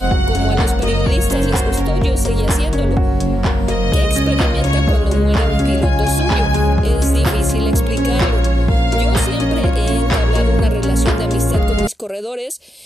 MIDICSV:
0, 0, Header, 1, 6, 480
1, 0, Start_track
1, 0, Key_signature, -5, "minor"
1, 0, Tempo, 476190
1, 114, Time_signature, 4, 2, 24, 8
1, 11967, End_track
2, 0, Start_track
2, 0, Title_t, "Violin section"
2, 0, Program_c, 0, 48
2, 0, Note_on_c, 0, 78, 113
2, 794, Note_off_c, 0, 78, 0
2, 840, Note_on_c, 0, 75, 102
2, 1077, Note_off_c, 0, 75, 0
2, 1084, Note_on_c, 0, 73, 97
2, 1319, Note_off_c, 0, 73, 0
2, 1321, Note_on_c, 0, 72, 94
2, 1797, Note_off_c, 0, 72, 0
2, 1798, Note_on_c, 0, 70, 79
2, 2276, Note_off_c, 0, 70, 0
2, 3704, Note_on_c, 0, 75, 116
2, 4629, Note_off_c, 0, 75, 0
2, 4675, Note_on_c, 0, 73, 106
2, 5154, Note_off_c, 0, 73, 0
2, 5396, Note_on_c, 0, 77, 92
2, 5842, Note_off_c, 0, 77, 0
2, 5872, Note_on_c, 0, 80, 126
2, 7273, Note_off_c, 0, 80, 0
2, 7798, Note_on_c, 0, 73, 95
2, 8716, Note_off_c, 0, 73, 0
2, 8756, Note_on_c, 0, 77, 115
2, 9235, Note_off_c, 0, 77, 0
2, 9238, Note_on_c, 0, 75, 97
2, 9713, Note_on_c, 0, 73, 94
2, 9716, Note_off_c, 0, 75, 0
2, 11154, Note_off_c, 0, 73, 0
2, 11638, Note_on_c, 0, 77, 107
2, 11967, Note_off_c, 0, 77, 0
2, 11967, End_track
3, 0, Start_track
3, 0, Title_t, "Ambient pad"
3, 0, Program_c, 1, 92
3, 0, Note_on_c, 1, 70, 74
3, 111, Note_on_c, 1, 54, 76
3, 112, Note_on_c, 1, 58, 71
3, 115, Note_on_c, 1, 61, 75
3, 2030, Note_on_c, 1, 72, 87
3, 3914, Note_off_c, 1, 54, 0
3, 3914, Note_off_c, 1, 70, 0
3, 3915, Note_off_c, 1, 58, 0
3, 3933, Note_off_c, 1, 72, 0
3, 3953, Note_on_c, 1, 73, 89
3, 3957, Note_on_c, 1, 53, 84
3, 3957, Note_on_c, 1, 56, 71
3, 3957, Note_on_c, 1, 68, 71
3, 5854, Note_off_c, 1, 73, 0
3, 5880, Note_on_c, 1, 72, 84
3, 7757, Note_off_c, 1, 56, 0
3, 7757, Note_off_c, 1, 68, 0
3, 7778, Note_off_c, 1, 72, 0
3, 7788, Note_on_c, 1, 73, 87
3, 7790, Note_on_c, 1, 70, 73
3, 7791, Note_on_c, 1, 58, 73
3, 9693, Note_off_c, 1, 70, 0
3, 9706, Note_on_c, 1, 68, 71
3, 11593, Note_off_c, 1, 73, 0
3, 11594, Note_off_c, 1, 58, 0
3, 11594, Note_off_c, 1, 61, 0
3, 11967, Note_off_c, 1, 53, 0
3, 11967, Note_off_c, 1, 68, 0
3, 11967, End_track
4, 0, Start_track
4, 0, Title_t, "Upright piano"
4, 0, Program_c, 2, 0
4, 0, Control_c, 2, 64, 127
4, 0, Note_on_c, 2, 56, 77
4, 0, Note_on_c, 2, 60, 98
4, 0, Note_on_c, 2, 65, 98
4, 115, Note_on_c, 2, 66, 98
4, 129, Control_c, 2, 64, 0
4, 132, Note_off_c, 2, 60, 0
4, 133, Note_off_c, 2, 65, 0
4, 134, Note_off_c, 2, 56, 0
4, 251, Note_off_c, 2, 66, 0
4, 276, Control_c, 2, 64, 127
4, 355, Note_on_c, 2, 61, 72
4, 583, Note_off_c, 2, 61, 0
4, 595, Note_on_c, 2, 58, 79
4, 821, Note_off_c, 2, 58, 0
4, 836, Note_on_c, 2, 58, 96
4, 1056, Note_off_c, 2, 58, 0
4, 1071, Note_on_c, 2, 58, 81
4, 1209, Note_off_c, 2, 58, 0
4, 1315, Note_on_c, 2, 61, 102
4, 1451, Note_off_c, 2, 61, 0
4, 1549, Note_on_c, 2, 66, 105
4, 1688, Note_off_c, 2, 66, 0
4, 1792, Note_on_c, 2, 61, 75
4, 2021, Note_off_c, 2, 61, 0
4, 2028, Note_on_c, 2, 58, 85
4, 2255, Note_off_c, 2, 58, 0
4, 2270, Note_on_c, 2, 58, 102
4, 2494, Note_off_c, 2, 58, 0
4, 2509, Note_on_c, 2, 58, 75
4, 2648, Note_off_c, 2, 58, 0
4, 2751, Note_on_c, 2, 61, 98
4, 2890, Note_off_c, 2, 61, 0
4, 2991, Note_on_c, 2, 66, 95
4, 3129, Note_off_c, 2, 66, 0
4, 3228, Note_on_c, 2, 61, 76
4, 3459, Note_off_c, 2, 61, 0
4, 3469, Note_on_c, 2, 58, 82
4, 3696, Note_off_c, 2, 58, 0
4, 3711, Note_on_c, 2, 58, 102
4, 3941, Note_off_c, 2, 58, 0
4, 3952, Note_on_c, 2, 56, 84
4, 3968, Control_c, 2, 64, 0
4, 4090, Note_off_c, 2, 56, 0
4, 4124, Control_c, 2, 64, 127
4, 4191, Note_on_c, 2, 61, 101
4, 4329, Note_off_c, 2, 61, 0
4, 4436, Note_on_c, 2, 65, 97
4, 4572, Note_off_c, 2, 65, 0
4, 4674, Note_on_c, 2, 61, 77
4, 4902, Note_off_c, 2, 61, 0
4, 4914, Note_on_c, 2, 56, 85
4, 5141, Note_off_c, 2, 56, 0
4, 5156, Note_on_c, 2, 56, 98
4, 5382, Note_off_c, 2, 56, 0
4, 5397, Note_on_c, 2, 56, 79
4, 5532, Note_off_c, 2, 56, 0
4, 5638, Note_on_c, 2, 61, 96
4, 5773, Note_off_c, 2, 61, 0
4, 5874, Note_on_c, 2, 65, 103
4, 6011, Note_off_c, 2, 65, 0
4, 6116, Note_on_c, 2, 61, 77
4, 6343, Note_off_c, 2, 61, 0
4, 6354, Note_on_c, 2, 56, 76
4, 6579, Note_off_c, 2, 56, 0
4, 6595, Note_on_c, 2, 56, 102
4, 6820, Note_off_c, 2, 56, 0
4, 6835, Note_on_c, 2, 56, 82
4, 6971, Note_off_c, 2, 56, 0
4, 7074, Note_on_c, 2, 61, 95
4, 7211, Note_off_c, 2, 61, 0
4, 7316, Note_on_c, 2, 65, 103
4, 7452, Note_off_c, 2, 65, 0
4, 7557, Note_on_c, 2, 61, 76
4, 7783, Note_off_c, 2, 61, 0
4, 7798, Note_on_c, 2, 58, 83
4, 7809, Control_c, 2, 64, 0
4, 7933, Note_off_c, 2, 58, 0
4, 7969, Control_c, 2, 64, 127
4, 8039, Note_on_c, 2, 61, 93
4, 8173, Note_off_c, 2, 61, 0
4, 8279, Note_on_c, 2, 65, 100
4, 8413, Note_off_c, 2, 65, 0
4, 8519, Note_on_c, 2, 61, 77
4, 8744, Note_off_c, 2, 61, 0
4, 8754, Note_on_c, 2, 58, 81
4, 8982, Note_off_c, 2, 58, 0
4, 8998, Note_on_c, 2, 58, 101
4, 9219, Note_off_c, 2, 58, 0
4, 9235, Note_on_c, 2, 58, 75
4, 9371, Note_off_c, 2, 58, 0
4, 9476, Note_on_c, 2, 61, 100
4, 9612, Note_off_c, 2, 61, 0
4, 9713, Note_on_c, 2, 65, 104
4, 9850, Note_off_c, 2, 65, 0
4, 9959, Note_on_c, 2, 61, 70
4, 10185, Note_off_c, 2, 61, 0
4, 10197, Note_on_c, 2, 58, 82
4, 10422, Note_off_c, 2, 58, 0
4, 10437, Note_on_c, 2, 58, 101
4, 10659, Note_off_c, 2, 58, 0
4, 10675, Note_on_c, 2, 58, 82
4, 10811, Note_off_c, 2, 58, 0
4, 10917, Note_on_c, 2, 61, 98
4, 11052, Note_off_c, 2, 61, 0
4, 11153, Note_on_c, 2, 65, 107
4, 11291, Note_off_c, 2, 65, 0
4, 11397, Note_on_c, 2, 61, 80
4, 11624, Note_off_c, 2, 61, 0
4, 11638, Note_on_c, 2, 56, 87
4, 11646, Control_c, 2, 64, 0
4, 11853, Control_c, 2, 64, 127
4, 11862, Note_off_c, 2, 56, 0
4, 11877, Note_on_c, 2, 56, 95
4, 11967, Note_off_c, 2, 56, 0
4, 11967, End_track
5, 0, Start_track
5, 0, Title_t, "Detuned saw bass"
5, 0, Program_c, 3, 39
5, 110, Note_on_c, 3, 30, 88
5, 3928, Note_off_c, 3, 30, 0
5, 3952, Note_on_c, 3, 37, 91
5, 7769, Note_off_c, 3, 37, 0
5, 7793, Note_on_c, 3, 34, 94
5, 11610, Note_off_c, 3, 34, 0
5, 11636, Note_on_c, 3, 29, 88
5, 11967, Note_off_c, 3, 29, 0
5, 11967, End_track
6, 0, Start_track
6, 0, Title_t, "Drums"
6, 111, Note_on_c, 9, 36, 103
6, 212, Note_off_c, 9, 36, 0
6, 351, Note_on_c, 9, 42, 63
6, 452, Note_off_c, 9, 42, 0
6, 590, Note_on_c, 9, 39, 88
6, 591, Note_on_c, 9, 36, 101
6, 691, Note_off_c, 9, 36, 0
6, 691, Note_off_c, 9, 39, 0
6, 828, Note_on_c, 9, 42, 59
6, 929, Note_off_c, 9, 42, 0
6, 1071, Note_on_c, 9, 36, 100
6, 1172, Note_off_c, 9, 36, 0
6, 1310, Note_on_c, 9, 42, 64
6, 1411, Note_off_c, 9, 42, 0
6, 1549, Note_on_c, 9, 39, 88
6, 1551, Note_on_c, 9, 36, 99
6, 1650, Note_off_c, 9, 39, 0
6, 1652, Note_off_c, 9, 36, 0
6, 1788, Note_on_c, 9, 42, 63
6, 1889, Note_off_c, 9, 42, 0
6, 2031, Note_on_c, 9, 36, 94
6, 2132, Note_off_c, 9, 36, 0
6, 2268, Note_on_c, 9, 42, 63
6, 2369, Note_off_c, 9, 42, 0
6, 2510, Note_on_c, 9, 39, 94
6, 2511, Note_on_c, 9, 36, 105
6, 2611, Note_off_c, 9, 39, 0
6, 2612, Note_off_c, 9, 36, 0
6, 2750, Note_on_c, 9, 42, 57
6, 2850, Note_off_c, 9, 42, 0
6, 2991, Note_on_c, 9, 36, 102
6, 3092, Note_off_c, 9, 36, 0
6, 3230, Note_on_c, 9, 42, 60
6, 3330, Note_off_c, 9, 42, 0
6, 3472, Note_on_c, 9, 36, 94
6, 3473, Note_on_c, 9, 39, 83
6, 3572, Note_off_c, 9, 36, 0
6, 3574, Note_off_c, 9, 39, 0
6, 3713, Note_on_c, 9, 42, 61
6, 3814, Note_off_c, 9, 42, 0
6, 3953, Note_on_c, 9, 36, 103
6, 4053, Note_off_c, 9, 36, 0
6, 4195, Note_on_c, 9, 42, 64
6, 4296, Note_off_c, 9, 42, 0
6, 4434, Note_on_c, 9, 36, 101
6, 4435, Note_on_c, 9, 39, 95
6, 4535, Note_off_c, 9, 36, 0
6, 4536, Note_off_c, 9, 39, 0
6, 4676, Note_on_c, 9, 42, 60
6, 4777, Note_off_c, 9, 42, 0
6, 4915, Note_on_c, 9, 36, 100
6, 5015, Note_off_c, 9, 36, 0
6, 5155, Note_on_c, 9, 42, 58
6, 5256, Note_off_c, 9, 42, 0
6, 5394, Note_on_c, 9, 39, 88
6, 5395, Note_on_c, 9, 36, 90
6, 5495, Note_off_c, 9, 39, 0
6, 5496, Note_off_c, 9, 36, 0
6, 5636, Note_on_c, 9, 42, 57
6, 5736, Note_off_c, 9, 42, 0
6, 5876, Note_on_c, 9, 36, 92
6, 5976, Note_off_c, 9, 36, 0
6, 6115, Note_on_c, 9, 42, 61
6, 6216, Note_off_c, 9, 42, 0
6, 6355, Note_on_c, 9, 36, 97
6, 6355, Note_on_c, 9, 39, 93
6, 6456, Note_off_c, 9, 36, 0
6, 6456, Note_off_c, 9, 39, 0
6, 6596, Note_on_c, 9, 42, 59
6, 6697, Note_off_c, 9, 42, 0
6, 6835, Note_on_c, 9, 36, 98
6, 6936, Note_off_c, 9, 36, 0
6, 7077, Note_on_c, 9, 42, 61
6, 7177, Note_off_c, 9, 42, 0
6, 7313, Note_on_c, 9, 36, 94
6, 7317, Note_on_c, 9, 39, 92
6, 7414, Note_off_c, 9, 36, 0
6, 7417, Note_off_c, 9, 39, 0
6, 7555, Note_on_c, 9, 42, 59
6, 7656, Note_off_c, 9, 42, 0
6, 7793, Note_on_c, 9, 36, 104
6, 7894, Note_off_c, 9, 36, 0
6, 8034, Note_on_c, 9, 42, 64
6, 8135, Note_off_c, 9, 42, 0
6, 8272, Note_on_c, 9, 39, 99
6, 8273, Note_on_c, 9, 36, 110
6, 8373, Note_off_c, 9, 39, 0
6, 8374, Note_off_c, 9, 36, 0
6, 8511, Note_on_c, 9, 42, 62
6, 8612, Note_off_c, 9, 42, 0
6, 8753, Note_on_c, 9, 36, 108
6, 8854, Note_off_c, 9, 36, 0
6, 8994, Note_on_c, 9, 42, 64
6, 9094, Note_off_c, 9, 42, 0
6, 9233, Note_on_c, 9, 36, 99
6, 9234, Note_on_c, 9, 39, 95
6, 9334, Note_off_c, 9, 36, 0
6, 9334, Note_off_c, 9, 39, 0
6, 9475, Note_on_c, 9, 42, 62
6, 9576, Note_off_c, 9, 42, 0
6, 9714, Note_on_c, 9, 36, 107
6, 9815, Note_off_c, 9, 36, 0
6, 9954, Note_on_c, 9, 42, 68
6, 10055, Note_off_c, 9, 42, 0
6, 10194, Note_on_c, 9, 36, 113
6, 10194, Note_on_c, 9, 39, 100
6, 10295, Note_off_c, 9, 36, 0
6, 10295, Note_off_c, 9, 39, 0
6, 10437, Note_on_c, 9, 42, 61
6, 10537, Note_off_c, 9, 42, 0
6, 10674, Note_on_c, 9, 36, 105
6, 10775, Note_off_c, 9, 36, 0
6, 10918, Note_on_c, 9, 42, 65
6, 11019, Note_off_c, 9, 42, 0
6, 11155, Note_on_c, 9, 36, 100
6, 11158, Note_on_c, 9, 39, 100
6, 11256, Note_off_c, 9, 36, 0
6, 11259, Note_off_c, 9, 39, 0
6, 11398, Note_on_c, 9, 42, 63
6, 11499, Note_off_c, 9, 42, 0
6, 11636, Note_on_c, 9, 36, 109
6, 11736, Note_off_c, 9, 36, 0
6, 11880, Note_on_c, 9, 42, 69
6, 11967, Note_off_c, 9, 42, 0
6, 11967, End_track
0, 0, End_of_file